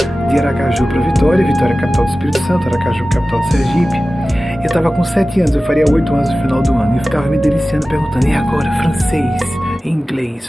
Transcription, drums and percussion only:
0.00 snare loud
0.37 closed hi-hat soft
0.76 closed hi-hat medium
1.16 kick loud
1.16 closed hi-hat medium
1.55 closed hi-hat medium
1.94 kick medium
1.94 closed hi-hat medium
2.33 snare loud
2.33 closed hi-hat medium
2.73 closed hi-hat medium
3.11 kick medium
3.11 closed hi-hat medium
3.51 kick loud
3.51 closed hi-hat medium
3.51 crash medium
3.90 closed hi-hat soft
4.29 kick medium
4.29 closed hi-hat medium
4.68 cross-stick loud
4.68 closed hi-hat medium
5.08 closed hi-hat soft
5.47 kick medium
5.47 closed hi-hat medium
5.86 kick loud
5.86 closed hi-hat medium
6.26 closed hi-hat soft
6.65 kick medium
6.65 closed hi-hat medium
7.04 cross-stick loud
7.04 closed hi-hat medium
7.44 closed hi-hat soft
7.82 closed hi-hat medium
8.22 kick loud
8.22 closed hi-hat medium
8.61 closed hi-hat soft
9.00 kick medium
9.00 closed hi-hat medium
9.39 cross-stick medium
9.39 closed hi-hat medium

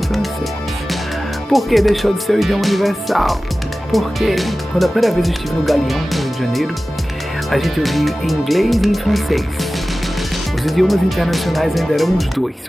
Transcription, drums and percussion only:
0.03 kick loud
0.03 closed hi-hat medium
0.14 finger snap medium
0.25 finger snap medium
0.25 closed hi-hat medium
0.46 closed hi-hat medium
0.68 kick medium
0.68 closed hi-hat medium
0.90 snare loud
0.90 closed hi-hat medium
1.12 finger snap medium
1.12 closed hi-hat medium
1.33 closed hi-hat medium
1.55 open hi-hat medium
1.77 kick loud
1.77 closed hi-hat medium
1.88 finger snap medium
1.98 finger snap medium
1.98 closed hi-hat medium
2.20 closed hi-hat medium
2.42 kick medium
2.42 closed hi-hat medium
2.64 snare loud
2.64 closed hi-hat medium
2.85 closed hi-hat medium
3.07 closed hi-hat medium
3.29 kick medium
3.29 open hi-hat medium
3.51 kick loud
3.51 closed hi-hat medium
3.62 finger snap medium
3.72 finger snap medium
3.72 closed hi-hat medium
3.94 closed hi-hat medium
4.16 kick medium
4.16 closed hi-hat medium
4.38 snare loud
4.38 closed hi-hat medium
4.59 finger snap medium
4.59 closed hi-hat medium
4.81 closed hi-hat medium
5.03 open hi-hat medium
5.25 kick loud
5.25 closed hi-hat medium
5.36 finger snap medium
5.46 closed hi-hat medium
5.68 closed hi-hat medium
5.90 kick medium
5.90 closed hi-hat medium
6.12 snare loud
6.12 closed hi-hat medium
6.33 closed hi-hat medium
6.55 closed hi-hat medium
6.77 kick medium
6.77 open hi-hat medium
6.98 kick loud
6.98 closed hi-hat medium
7.10 finger snap medium
7.20 finger snap medium
7.20 closed hi-hat medium
7.42 closed hi-hat medium
7.64 kick medium
7.64 closed hi-hat medium
7.85 snare loud
7.85 closed hi-hat medium
8.07 finger snap medium
8.07 closed hi-hat medium
8.29 closed hi-hat medium
8.51 open hi-hat loud
8.72 kick loud
8.72 closed hi-hat medium
8.84 finger snap medium
8.94 closed hi-hat medium
9.16 closed hi-hat medium
9.38 kick medium
9.38 closed hi-hat medium
9.59 snare medium
9.59 closed hi-hat medium
9.74 snare medium
9.81 closed hi-hat medium
9.88 snare medium
10.03 snare medium
10.03 closed hi-hat medium
10.17 snare loud
10.25 kick medium
10.25 open hi-hat loud
10.32 snare loud
10.46 kick loud
10.46 closed hi-hat medium
10.58 finger snap medium
10.68 finger snap medium
10.68 closed hi-hat medium
10.90 closed hi-hat medium
11.12 kick medium
11.12 closed hi-hat medium
11.33 snare loud
11.33 closed hi-hat medium
11.55 finger snap medium
11.55 closed hi-hat medium
11.77 closed hi-hat medium
11.98 open hi-hat loud
12.20 kick loud
12.20 closed hi-hat medium

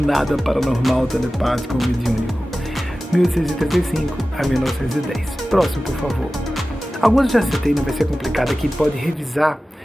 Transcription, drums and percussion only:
0.03 cross-stick medium
0.03 closed hi-hat soft
0.15 open hi-hat loud
0.27 closed hi-hat soft
0.39 kick loud
0.39 cross-stick medium
0.39 closed hi-hat soft
0.63 clap soft
0.63 mid tom medium
0.63 open hi-hat loud
0.75 cross-stick medium
0.75 closed hi-hat soft
0.86 kick loud
0.86 clap loud
0.86 closed hi-hat soft
0.99 mid tom medium
1.10 cross-stick medium
1.10 open hi-hat loud
1.23 closed hi-hat soft
1.34 kick loud
1.34 closed hi-hat soft
1.46 closed hi-hat soft
1.58 cross-stick medium
1.58 open hi-hat loud
1.70 closed hi-hat soft
1.70 mid tom medium
1.82 kick loud
1.82 clap loud
1.82 closed hi-hat soft
1.94 cross-stick medium
1.94 closed hi-hat soft
2.06 open hi-hat medium
2.18 closed hi-hat soft
2.29 kick loud
2.29 cross-stick medium
2.29 closed hi-hat soft
2.53 mid tom medium
2.53 open hi-hat loud
2.65 cross-stick medium
2.65 closed hi-hat soft
2.77 kick loud
2.77 clap loud
2.77 closed hi-hat soft
3.01 cross-stick medium
3.01 open hi-hat loud
3.13 closed hi-hat soft
3.25 kick loud
3.25 closed hi-hat soft
3.37 cross-stick medium
3.37 closed hi-hat soft
3.48 open hi-hat loud
3.61 closed hi-hat soft
3.61 mid tom medium
3.72 kick loud
3.72 cross-stick medium
3.72 clap loud
3.72 closed hi-hat soft
3.84 closed hi-hat soft
3.96 open hi-hat loud
4.08 cross-stick soft
4.08 closed hi-hat soft
4.20 kick loud
4.20 closed hi-hat soft
4.44 cross-stick medium
4.44 clap soft
4.44 mid tom medium
4.44 open hi-hat medium
4.56 closed hi-hat soft
4.67 kick loud
4.67 clap loud
4.67 closed hi-hat soft
4.80 cross-stick soft
4.80 mid tom medium
4.91 open hi-hat loud
5.03 closed hi-hat soft
5.15 kick loud
5.15 cross-stick soft
5.15 closed hi-hat soft
5.27 closed hi-hat soft
5.39 open hi-hat loud
5.51 cross-stick medium
5.51 closed hi-hat soft
5.51 mid tom medium
5.62 kick loud
5.62 clap loud
5.62 closed hi-hat soft
5.75 closed hi-hat soft
5.86 cross-stick soft
5.86 open hi-hat loud
5.99 closed hi-hat soft
6.10 kick loud
6.10 closed hi-hat soft
6.22 cross-stick soft
6.34 mid tom medium
6.34 open hi-hat loud
6.46 closed hi-hat soft
6.58 kick loud
6.58 cross-stick soft
6.58 clap loud
6.58 closed hi-hat soft
6.82 open hi-hat medium
6.94 cross-stick medium
6.94 closed hi-hat soft
7.05 kick loud
7.05 closed hi-hat soft
7.18 closed hi-hat soft
7.29 cross-stick medium
7.29 open hi-hat loud
7.41 closed hi-hat soft
7.41 mid tom medium
7.53 kick loud
7.53 clap loud
7.53 closed hi-hat soft
7.65 cross-stick soft
7.65 closed hi-hat soft
7.77 open hi-hat loud
7.89 closed hi-hat soft
8.01 kick loud
8.01 cross-stick medium
8.01 closed hi-hat soft
8.13 closed hi-hat soft
8.24 clap soft
8.24 mid tom medium
8.24 open hi-hat medium
8.37 cross-stick soft
8.37 closed hi-hat soft
8.48 kick loud
8.48 clap loud
8.48 closed hi-hat soft
8.61 closed hi-hat soft
8.61 mid tom medium
8.72 cross-stick soft
8.72 open hi-hat medium
8.84 closed hi-hat soft
9.08 mid tom medium

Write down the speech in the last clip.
nada paranormal, telepático ou mediúnico. 1835 a 1910. Próximo, por favor. Alguns já citei, não vai ser complicado aqui, pode revisar.